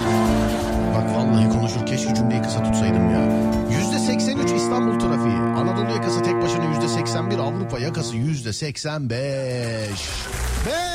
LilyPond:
<<
  \new Staff \with { instrumentName = "Nylon-string guitar" } { \time 4/4 \key bes \major \tempo 4 = 50 << { f'16 d'16 a8 d'16 a8 d'16 g'16 d'16 a8 d'16 a8 d'16 | <f bes d' f'>1 | } \\ { a,8. f8. a,8 a,8. f8. a,8 | bes,1 | } >> }
  \new Staff \with { instrumentName = "Cello" } { \clef bass \time 4/4 \key bes \major a,8 a,4. a,2 | bes,1 | }
>>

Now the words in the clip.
Bak vallahi konuşur keşke cümleyi kısa tutsaydım ya. Yüzde 83 İstanbul trafiği. Anadolu yakası tek başına yüzde 81. Avrupa yakası yüzde 85. 5.